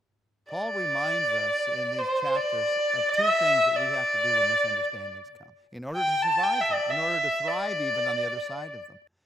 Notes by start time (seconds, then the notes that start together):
0.52 D5
1.99 C5
2.36 D5
3.09 D#5
3.28 E5
3.76 D5
5.96 G5
6.22 A5
6.43 G5
6.61 E5
6.73 D5
6.90 E5
7.48 D5